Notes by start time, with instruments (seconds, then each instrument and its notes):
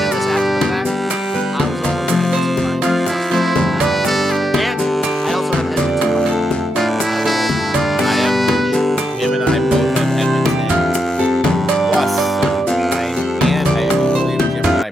Already playing: baritone saxophone G2, steel-string acoustic guitar A3 D4 F4, muted trumpet B4, cuban tres D5
0.11 steel-string acoustic guitar B2 D3 G3 B3 G4, cuban tres D4, muted trumpet A4, high bongo, high conga, long guiro, maracas
0.36 muted trumpet G4, high bongo, high conga, high timbale, maracas
0.61 cuban tres B4, high bongo, high conga, high timbale, short guiro, maracas
0.85 steel-string acoustic guitar D3 G3 B3 G4, baritone saxophone G3, high bongo, high conga, short guiro, maracas
1.10 cuban tres G4, muted steel-string acoustic guitar stroke, high bongo, high conga, high timbale, long guiro, maracas
1.34 steel-string acoustic guitar D3 G3 B3 G4, cuban tres B4, high conga, maracas
1.59 steel-string acoustic guitar D3 G3 B3 G4, baritone saxophone F3, high bongo, low bongo, high conga, high timbale, low timbale, short guiro, maracas
1.84 cuban tres F5, high bongo, high conga, high timbale, short guiro, maracas
2.08 steel-string acoustic guitar C3 F3 A3 C4 F4, high bongo, high timbale, long guiro, maracas
2.32 cuban tres C5, high bongo, high conga, high timbale, maracas
2.57 high bongo, high conga, short guiro, maracas
2.82 baritone saxophone F3, steel-string acoustic guitar F3 A3 C4 F4, muted trumpet F4, cuban tres F5, high bongo, high conga, high timbale, short guiro, maracas
3.06 muted trumpet E4, muted steel-string acoustic guitar stroke, high bongo, high conga, long guiro, maracas
3.30 steel-string acoustic guitar F3 A3 C4 F4, muted trumpet E4, cuban tres C5, high conga, high timbale, maracas
3.55 baritone saxophone G2, steel-string acoustic guitar F3 A3 C4 F4, high bongo, low bongo, high conga, low timbale, short guiro, maracas
3.80 muted trumpet B4, cuban tres D5, high bongo, high conga, high timbale, short guiro, maracas
4.04 steel-string acoustic guitar D3 G3 B3 G4, cuban tres D4, muted trumpet A4, high bongo, high conga, long guiro, maracas
4.29 muted trumpet G4, high bongo, high conga, high timbale, maracas
4.54 cuban tres A4, high bongo, high conga, high timbale, short guiro, maracas
4.78 baritone saxophone D3, steel-string acoustic guitar G3 B3 G4, high bongo, high conga, short guiro, maracas
5.03 cuban tres G4, muted steel-string acoustic guitar stroke, high bongo, high conga, high timbale, long guiro, maracas
5.27 steel-string acoustic guitar G3 B3 G4, cuban tres A4, high conga, maracas
5.52 baritone saxophone F2, steel-string acoustic guitar D3 G3 B3 G4, high bongo, low bongo, high conga, high timbale, short guiro, maracas
5.77 cuban tres D5, high bongo, high conga, high timbale, short guiro, maracas
6.01 steel-string acoustic guitar D3 A3 D4 F4, high bongo, high conga, high timbale, long guiro, maracas
6.26 cuban tres A4, high bongo, high conga, high timbale, maracas
6.51 high bongo, high conga, short guiro, maracas
6.75 baritone saxophone A2, steel-string acoustic guitar A3 D4 F4, muted trumpet F4, cuban tres D5, high bongo, high conga, high timbale, short guiro, maracas
7.00 muted trumpet E4, muted steel-string acoustic guitar stroke, high bongo, high conga, long guiro, maracas
7.25 steel-string acoustic guitar A3 D4 F4, muted trumpet E4, cuban tres A4, high conga, high timbale, maracas
7.49 baritone saxophone G2, steel-string acoustic guitar D3 A3 D4 F4, high bongo, low bongo, high conga, short guiro, maracas
7.74 muted trumpet F4, cuban tres D5, high bongo, high conga, high timbale, short guiro, maracas
7.98 steel-string acoustic guitar B2 D3 G3 B3 G4, cuban tres D4, muted trumpet A4, high bongo, high conga, long guiro, maracas
8.24 muted trumpet B4, high bongo, high conga, high timbale, maracas
8.48 cuban tres B4, high bongo, high conga, high timbale, short guiro, maracas
8.72 baritone saxophone D3, steel-string acoustic guitar D3 G3 B3 G4, high bongo, high conga, short guiro, maracas
8.96 cuban tres G4, muted steel-string acoustic guitar stroke, high bongo, high conga, high timbale, long guiro, maracas
9.21 steel-string acoustic guitar D3 G3 B3 G4, cuban tres B4, high conga, maracas
9.46 baritone saxophone C3, steel-string acoustic guitar D3 G3 B3 G4, high bongo, low bongo, high conga, high timbale, short guiro, maracas
9.71 cuban tres D5, high bongo, high conga, low timbale, short guiro, maracas
9.95 steel-string acoustic guitar C3 E3 G3 D4 E4, high bongo, high conga, high timbale, long guiro, maracas
10.21 cuban tres C5, high conga, maracas
10.45 cuban tres G4, high bongo, high conga, high timbale, low timbale, short guiro, maracas
10.69 baritone saxophone F2, steel-string acoustic guitar E3 G3 D4 E4, cuban tres F4, high conga, low conga, high timbale, short guiro, maracas
10.94 muted steel-string acoustic guitar stroke, high bongo, high conga, long guiro, maracas
11.18 steel-string acoustic guitar G3 C4 G4, cuban tres A4, high conga, maracas
11.44 baritone saxophone G2, steel-string acoustic guitar F3 G3 C4 G4, high bongo, low bongo, high conga, high timbale, low timbale, short guiro, maracas
11.69 cuban tres D5, high timbale, short guiro, maracas
11.93 steel-string acoustic guitar G3 B3 F4, cuban tres F4, high bongo, high conga, high timbale, long guiro, maracas
12.18 cuban tres D5, high bongo, high conga, high timbale, maracas
12.42 high bongo, high conga, high timbale, low timbale, short guiro, maracas
12.67 baritone saxophone F2, steel-string acoustic guitar B3 F4, cuban tres F5, high bongo, high conga, short guiro, maracas
12.91 muted steel-string acoustic guitar stroke, high bongo, high conga, high timbale, long guiro, maracas
13.16 steel-string acoustic guitar G3 C4 G4, cuban tres A4, high conga, maracas
13.41 baritone saxophone C2, steel-string acoustic guitar F3 G3 C4 G4, high bongo, low bongo, high conga, high timbale, low timbale, short guiro, maracas
13.65 cuban tres D5, high bongo, high conga, high timbale, short guiro, maracas
13.90 steel-string acoustic guitar C3 E3 G3 D4 E4, high bongo, high conga, high timbale, long guiro, maracas
14.15 cuban tres C5, high conga, maracas
14.39 cuban tres G4, high bongo, high conga, high timbale, low timbale, short guiro, maracas
14.64 baritone saxophone F2, steel-string acoustic guitar E3 G3 D4 E4, cuban tres F4, high conga, low conga, high timbale, short guiro, maracas